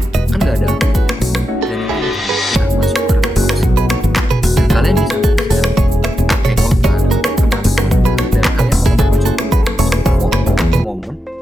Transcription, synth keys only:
0.41 A3 C#4 E4 G#4
0.82 A3 C#4 E4 G#4
1.21 A3 C#4 D#4 F#4
1.48 A3 C#4 D#4 F#4
1.89 A3 C#4 D#4 F#4
2.55 A#3 C#4 D#4 G#4
2.96 A#3 C#4 D#4 G#4
3.36 A#3 C#4 D#4 G#4
3.63 F#3 B3 D#4 F#4
4.03 F#3 B3 D#4 F#4
4.70 A3 C#4 E4 G#4
5.10 A3 C#4 E4 G#4
5.50 A3 C#4 E4 G#4
5.77 G#3 C#4 E4 G#4
6.18 G#3 C#4 E4 G#4
6.84 A#3 C#4 D#4 G#4
7.25 A#3 C#4 D#4 G#4
7.64 A#3 C#4 D#4 G#4
7.91 F#3 B3 D#4 F#4
8.32 F#3 B3 D#4 F#4
8.98 A3 C#4 E4 G#4
9.39 A3 C#4 E4 G#4
9.79 A3 C#4 E4 G#4
10.05 G#3 C#4 E4 G#4
10.46 G#3 C#4 E4 G#4

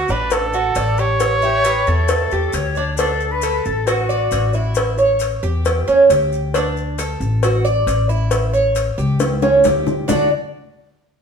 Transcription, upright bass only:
0.09 A1
0.76 A1
1.87 E2
2.32 E2
2.53 D2
3.66 A1
4.32 A1
5.43 E2
5.88 E2
6.10 D2
7.20 A1
7.87 A1
8.98 C#2
9.65 D2
10.09 D2

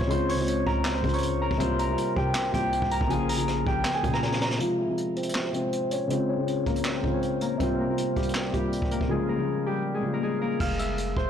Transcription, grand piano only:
Already playing: C3 F3 G#3 F4
0.07 C#3 G#3 C4
0.13 F4
0.36 C#3 G#3 C4
0.41 F4
1.01 C#3 G#3 C4
1.07 F4
1.58 C3 G3 A#3
1.63 F4
1.86 C3 G3 A#3
1.91 F4
2.51 C3 G3 A#3
2.57 F4
3.07 C#3 F3 A#3
3.13 F4
3.36 C#3 F3 A#3
3.41 F4
4.01 C#3 F3 A#3
4.07 F4
4.58 C3 F3 G#3
4.63 F4
4.86 C3 F3 G#3
4.91 F4
5.51 C3 F3 G#3
5.56 F4
6.07 C#3 G#3 C4
6.13 F4
6.36 C#3 G#3 C4
6.41 F4
7.01 C#3 G#3 C4
7.07 F4
7.57 C3 G3 A#3
7.63 F4
7.86 C3 G3 A#3
7.91 F4
8.51 C3 G3 A#3
8.57 F4
9.08 C#3 F3 A#3
9.13 F4
9.36 C#3 F3 A#3
9.41 F4
10.01 C#3 F3 A#3
10.07 F4

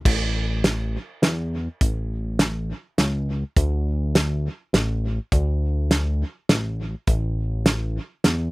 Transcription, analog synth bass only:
0.05 A1
1.22 E2
1.81 A1
2.98 C#2
3.57 D2
4.73 A1
5.32 D2
6.49 A1
7.07 A1
8.24 E2

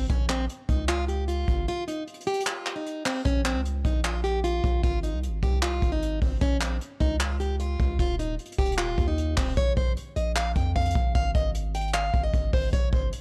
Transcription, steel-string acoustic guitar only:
0.10 C#4
0.29 C4
0.69 D#4
0.89 F4
1.08 G4
1.28 F4
1.68 F4
1.88 D#4
2.27 G4
2.46 F4
2.76 D#4
3.06 C4
3.25 C#4
3.45 C4
3.85 D#4
4.04 F4
4.24 G4
4.44 F4
4.83 F4
5.03 D#4
5.43 G4
5.62 F4
5.92 D#4
6.22 C4
6.41 C#4
6.61 C4
7.00 D#4
7.20 F4
7.40 G4
7.60 F4
8.00 F4
8.19 D#4
8.59 G4
8.78 F4
9.08 D#4
9.37 C4
9.57 C#5
9.77 C5
10.16 D#5
10.36 F5
10.56 G5
10.76 F5
11.15 F5
11.35 D#5
11.75 G5
11.94 F5
12.23 D#5
12.53 C5
12.73 C#5
12.93 C5

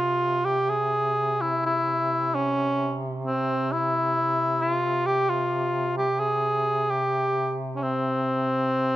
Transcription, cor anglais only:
Already playing: F4
0.45 G4
0.70 G#4
1.41 E4
1.66 E4
2.35 C#4
3.26 C4
3.72 E4
4.62 F4
5.06 G4
5.30 F4
5.98 G4
6.19 G#4
6.90 G4
7.76 C#4
7.82 C4

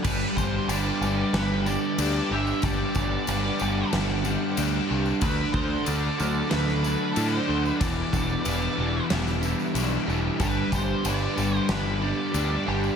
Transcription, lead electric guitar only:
0.03 B4
0.37 C5
0.68 D5
1.34 B4
1.66 D5
2.33 E5
2.64 D5
5.22 B4
5.53 C5
5.85 D5
6.49 B4
7.12 A4
7.28 C5
7.67 B4
7.77 D5
10.42 B4
10.76 C5
11.06 D5
11.56 C5
11.70 B4
12.01 D5

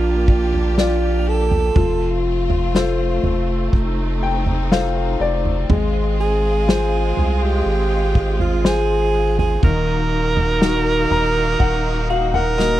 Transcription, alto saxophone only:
Already playing: F4
0.79 F4
1.28 A4
6.21 G#4
7.43 G4
8.41 F4
8.65 G#4
9.39 G#4
9.64 A#4
12.10 F#4
12.35 A#4

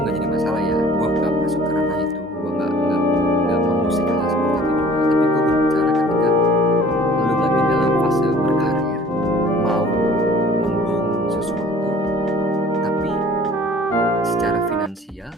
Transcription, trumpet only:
0.08 D#5
1.59 D#5
2.33 D5
3.83 D5
4.21 C5
4.58 A#4
6.07 D5
6.81 C5
8.32 C5
9.08 C5
9.46 D5
9.85 D#5
10.63 D5
11.43 D#5
13.91 F5

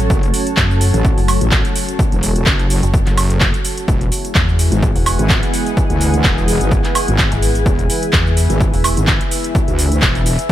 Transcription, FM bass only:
0.57 F#2
1.18 F#1
2.83 F#1
4.35 E2
4.96 E1
7.32 G#1
8.13 E2
8.73 E1

